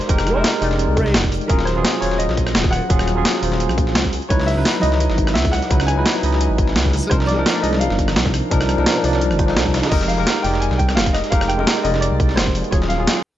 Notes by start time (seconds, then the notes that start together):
Already playing: G#3 D#4 G4 A#4 C5 D5
0.01 snare, closed hi-hat
0.08 F1 G#3 D#4 G4 A#4, kick, closed hi-hat
0.18 cross-stick, snare
0.27 cross-stick, closed hi-hat
0.35 F1 G#3 D#4 G4 A#4
0.44 snare, closed hi-hat, open hi-hat
0.60 F1 G#3 D#4 G4, closed hi-hat, open hi-hat
0.64 D5
0.71 snare
0.79 closed hi-hat
0.89 C2
0.97 kick, closed hi-hat
1.06 snare
1.14 F1, snare, closed hi-hat
1.24 kick, snare
1.32 closed hi-hat, open hi-hat
1.41 closed hi-hat
1.48 D#1 F#3 C#4 F4 G#4 A#4, kick, closed hi-hat
1.59 snare
1.65 C5, snare, closed hi-hat
1.75 D#1 F#3 C#4 F4 G#4
1.85 snare, closed hi-hat
1.94 snare
2.00 D#1 F#3 C#4 F4 C#5, closed hi-hat, open hi-hat
2.04 C5
2.12 snare
2.18 D#5, closed hi-hat
2.29 A#1, snare
2.37 kick, closed hi-hat
2.47 cross-stick, snare
2.55 D#1, snare, closed hi-hat
2.64 kick, snare
2.71 F#5, cross-stick, closed hi-hat, open hi-hat
2.89 D#1 F#3 C#4 F4 G#4, kick, closed hi-hat
2.99 cross-stick, snare
3.07 cross-stick, closed hi-hat
3.16 D#1 F#3 C#4 F4 G#4
3.25 snare, closed hi-hat, open hi-hat
3.40 D#1 F#3 C#4 F4, closed hi-hat, open hi-hat
3.45 C5
3.52 snare
3.60 closed hi-hat
3.69 A#1, cross-stick
3.78 kick, closed hi-hat
3.87 snare
3.95 C#2, snare, closed hi-hat
4.04 kick, snare
4.13 closed hi-hat, open hi-hat
4.22 closed hi-hat
4.29 C#2 F#3 D#4 E4 B4 C#5, kick, closed hi-hat
4.40 snare
4.46 E5, snare, closed hi-hat
4.56 C#2 F#3 D#4 E4 B4
4.65 snare, closed hi-hat
4.75 snare
4.81 C#2 F#3 D#4 E4 D#5, closed hi-hat, open hi-hat
4.85 D#5
4.92 snare
5.00 closed hi-hat
5.10 G#1, snare
5.18 kick, closed hi-hat
5.27 cross-stick, snare
5.34 C#2 E5, snare, closed hi-hat
5.45 kick, closed hi-hat
5.52 F#5, cross-stick, snare, open hi-hat
5.62 snare, closed hi-hat
5.69 C#2 F#3 D#4 E4 B4, kick, closed hi-hat
5.80 cross-stick, snare
5.87 G#5, cross-stick, closed hi-hat
5.96 C#2 F#3 D#4 E4 B4
6.06 snare, closed hi-hat, open hi-hat
6.21 C#2 F#3 D#4 E4, closed hi-hat, open hi-hat
6.25 D#5
6.33 snare
6.41 closed hi-hat
6.50 G#1
6.58 kick, closed hi-hat
6.68 snare
6.76 C#2, snare, closed hi-hat
6.85 kick, snare
6.93 closed hi-hat, open hi-hat
7.03 closed hi-hat
7.10 C2 F3 D4 D#4 A#4 C5, kick, closed hi-hat
7.20 snare
7.27 D5, snare, closed hi-hat
7.37 C2 F3 D4 D#4 A#4
7.46 snare, closed hi-hat
7.55 snare
7.61 C2 F3 D4 D#4 D#5, closed hi-hat, open hi-hat
7.66 D5
7.73 snare
7.80 F5, closed hi-hat
7.90 G1, snare
7.99 kick, closed hi-hat
8.08 cross-stick, snare
8.16 C2, snare, closed hi-hat
8.25 kick, snare
8.34 cross-stick, closed hi-hat, open hi-hat
8.50 C2 F3 D4 D#4 A#4, kick, closed hi-hat
8.61 cross-stick, snare, closed hi-hat
8.69 cross-stick, closed hi-hat
8.77 C2 F3 D4 D#4 A#4, high bongo
8.86 snare, closed hi-hat, open hi-hat
8.96 closed hi-hat
9.03 C2 F3 D4 D#4 D5, closed hi-hat, open hi-hat
9.13 snare, closed hi-hat
9.21 closed hi-hat
9.31 G1, cross-stick
9.38 F3 D4 D#4 C5, kick, closed hi-hat
9.46 F3 D4 D#4, snare
9.50 A4
9.57 C2, snare, closed hi-hat
9.66 kick, snare
9.74 snare, closed hi-hat, open hi-hat
9.83 snare, closed hi-hat
9.90 F1 G#3 D#4 G4 A#4 D#5, kick, closed hi-hat, crash
10.01 snare
10.08 F5, snare, closed hi-hat
10.17 F1 G#3 D#4 G4 A#4
10.27 snare, closed hi-hat
10.36 snare
10.42 F1 G#3 D#4 G4 G5, closed hi-hat, open hi-hat
10.46 D5
10.54 snare
10.60 G#5, closed hi-hat
10.71 C2, snare
10.78 G5, kick, closed hi-hat
10.89 cross-stick, snare
10.95 F1 F5, snare, closed hi-hat
11.06 kick, closed hi-hat
11.13 D#5, cross-stick, snare, open hi-hat
11.24 snare, closed hi-hat
11.30 F1 G#3 D#4 G4 A#4 F5, kick, closed hi-hat
11.41 cross-stick, snare
11.48 G5, cross-stick, closed hi-hat
11.58 F1 G#3 D#4 G4 A#4, high bongo
11.67 snare, closed hi-hat, open hi-hat
11.82 F1 G#3 D#4 G4 D#5, closed hi-hat, open hi-hat, high bongo
11.87 D5
11.94 snare
12.01 D5, closed hi-hat
12.12 C2
12.20 kick, closed hi-hat
12.29 snare
12.36 F1 C5, snare, closed hi-hat
12.47 kick, snare
12.55 closed hi-hat, open hi-hat
12.64 closed hi-hat
12.71 D#1 F#3 C#4 F4 G#4 C#5, kick, closed hi-hat
12.82 snare
12.89 F5, snare, closed hi-hat
12.98 D#1 F#3 C#4 F4 G#4
13.07 snare, closed hi-hat
13.17 snare